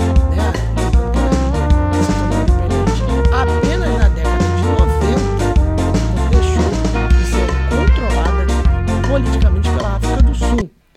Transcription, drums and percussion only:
0.16 kick, closed hi-hat
0.39 closed hi-hat
0.54 cross-stick, closed hi-hat
0.77 closed hi-hat
0.93 kick, closed hi-hat
1.16 closed hi-hat
1.32 snare, closed hi-hat
1.54 closed hi-hat
1.70 kick, closed hi-hat
1.93 closed hi-hat
2.01 snare
2.09 snare, closed hi-hat
2.31 closed hi-hat
2.48 kick, closed hi-hat
2.70 closed hi-hat
2.87 snare, closed hi-hat
3.09 closed hi-hat
3.25 kick, closed hi-hat
3.48 closed hi-hat
3.63 snare, closed hi-hat
3.86 open hi-hat
4.02 kick, closed hi-hat
4.24 closed hi-hat
4.40 snare, closed hi-hat
4.62 closed hi-hat
4.79 kick, closed hi-hat
5.01 closed hi-hat
5.16 snare, closed hi-hat
5.39 closed hi-hat
5.55 kick, closed hi-hat
5.78 closed hi-hat
5.94 snare, closed hi-hat
6.16 closed hi-hat
6.33 kick, snare
6.59 snare
6.72 snare
6.85 snare
7.10 kick, crash
7.32 closed hi-hat
7.49 cross-stick
7.70 closed hi-hat
7.88 kick
8.10 closed hi-hat
8.25 cross-stick
8.48 closed hi-hat
8.65 kick
8.87 closed hi-hat
9.04 cross-stick
9.25 closed hi-hat
9.42 kick
9.64 closed hi-hat
9.80 cross-stick
10.03 closed hi-hat
10.20 kick
10.42 closed hi-hat
10.58 cross-stick

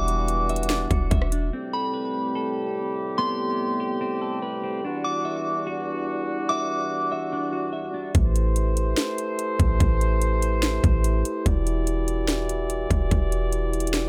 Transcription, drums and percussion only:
0.08 closed hi-hat
0.28 closed hi-hat
0.49 closed hi-hat
0.56 closed hi-hat
0.63 closed hi-hat
0.70 snare, closed hi-hat
0.91 kick, closed hi-hat
1.11 kick, closed hi-hat
1.22 cross-stick
1.32 closed hi-hat
8.15 kick, closed hi-hat
8.36 closed hi-hat
8.56 closed hi-hat
8.77 closed hi-hat
8.97 snare, closed hi-hat
9.18 closed hi-hat
9.39 closed hi-hat
9.60 kick, closed hi-hat
9.80 kick, closed hi-hat
10.01 closed hi-hat
10.22 closed hi-hat
10.42 closed hi-hat
10.63 snare, closed hi-hat
10.84 kick, closed hi-hat
11.04 closed hi-hat
11.25 closed hi-hat
11.46 kick, closed hi-hat
11.67 closed hi-hat
11.87 closed hi-hat
12.08 closed hi-hat
12.28 snare, closed hi-hat
12.49 closed hi-hat
12.70 closed hi-hat
12.91 kick, closed hi-hat
13.11 kick, closed hi-hat
13.32 closed hi-hat
13.53 closed hi-hat
13.73 closed hi-hat
13.80 closed hi-hat
13.87 closed hi-hat
13.94 snare, closed hi-hat

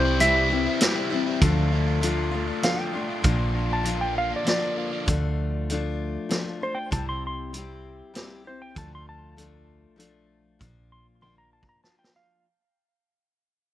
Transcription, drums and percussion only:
0.20 closed hi-hat
0.81 snare, closed hi-hat
1.41 kick, closed hi-hat
2.03 closed hi-hat
2.63 snare, closed hi-hat
3.24 kick, closed hi-hat
3.85 closed hi-hat
4.47 snare, closed hi-hat
5.07 kick, closed hi-hat
5.70 closed hi-hat
6.30 snare, closed hi-hat
6.92 kick, closed hi-hat
7.54 closed hi-hat
8.15 snare, closed hi-hat
8.76 kick, closed hi-hat
9.38 closed hi-hat
10.00 closed hi-hat
10.61 kick, closed hi-hat
11.22 high tom
11.63 kick
11.84 snare
12.04 snare

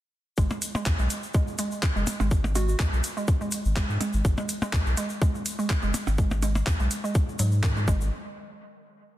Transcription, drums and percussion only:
0.37 kick, shaker
0.50 percussion blips, shaker
0.62 closed hi-hat, shaker
0.75 percussion blips, shaker
0.85 kick, clap, shaker
0.99 shaker
1.10 closed hi-hat, shaker
1.23 shaker
1.34 kick, shaker
1.48 shaker
1.58 closed hi-hat, shaker
1.71 shaker
1.83 kick, clap, percussion blips, shaker
1.96 shaker
2.07 closed hi-hat, percussion blips, shaker
2.20 percussion blips, shaker
2.31 kick, shaker
2.44 percussion blips, shaker
2.55 closed hi-hat, percussion blips, shaker
2.69 shaker
2.80 kick, clap, shaker
2.93 shaker
3.04 closed hi-hat, shaker
3.17 shaker
3.28 kick, shaker
3.41 shaker
3.51 closed hi-hat, shaker
3.65 shaker
3.76 kick, clap, percussion blips, shaker
3.90 shaker
4.01 closed hi-hat, percussion blips, shaker
4.13 shaker
4.25 kick, shaker
4.38 percussion blips, shaker
4.49 closed hi-hat, shaker
4.62 percussion blips, shaker
4.73 kick, clap, shaker
4.86 shaker
4.97 closed hi-hat, shaker
5.09 shaker
5.22 kick, shaker
5.35 shaker
5.46 closed hi-hat, shaker
5.59 shaker
5.70 kick, clap, percussion blips, shaker
5.82 shaker
5.94 closed hi-hat, percussion blips, shaker
6.07 percussion blips, shaker
6.18 kick, shaker
6.31 percussion blips, shaker
6.42 closed hi-hat, percussion blips, shaker
6.55 percussion blips, shaker
6.67 kick, clap, shaker
6.80 shaker
6.91 closed hi-hat, shaker
7.05 shaker
7.15 kick, shaker
7.29 shaker
7.39 closed hi-hat, shaker
7.52 shaker
7.63 kick, clap, percussion blips, shaker
7.76 shaker
7.88 kick, percussion blips, shaker
8.01 shaker

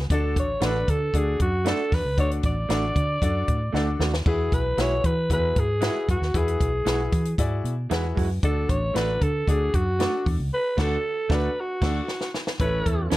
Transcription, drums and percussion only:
0.10 kick, closed hi-hat
0.36 kick, closed hi-hat
0.61 snare, closed hi-hat
0.88 kick, closed hi-hat
1.14 kick, closed hi-hat
1.40 kick, closed hi-hat
1.65 snare, closed hi-hat
1.92 kick, snare, open hi-hat
2.18 kick, closed hi-hat
2.31 closed hi-hat
2.43 kick, closed hi-hat
2.70 snare, closed hi-hat
2.96 kick, closed hi-hat
3.22 kick, closed hi-hat
3.48 kick, closed hi-hat
3.75 snare
4.01 snare
4.14 snare
4.26 kick, splash
4.52 kick, closed hi-hat
4.78 snare, closed hi-hat
5.04 kick, closed hi-hat
5.30 kick, closed hi-hat
5.56 kick, closed hi-hat
5.81 snare, closed hi-hat
6.09 kick, closed hi-hat
6.22 snare
6.34 kick, closed hi-hat
6.48 closed hi-hat
6.61 kick, closed hi-hat
6.86 snare, closed hi-hat
7.12 kick, closed hi-hat
7.25 closed hi-hat
7.38 kick, closed hi-hat
7.65 closed hi-hat
7.91 snare, closed hi-hat
8.17 kick, open hi-hat
8.43 kick, closed hi-hat
8.69 kick, closed hi-hat
8.96 snare, closed hi-hat
9.21 kick, closed hi-hat
9.48 kick, closed hi-hat
9.74 kick, closed hi-hat
10.00 snare, closed hi-hat
10.26 kick, open hi-hat
10.78 kick, snare, crash
11.30 kick, snare
11.82 kick, snare, crash
12.08 snare
12.21 snare
12.34 snare
12.47 snare
12.59 kick, closed hi-hat
12.86 kick, closed hi-hat
13.11 snare, closed hi-hat

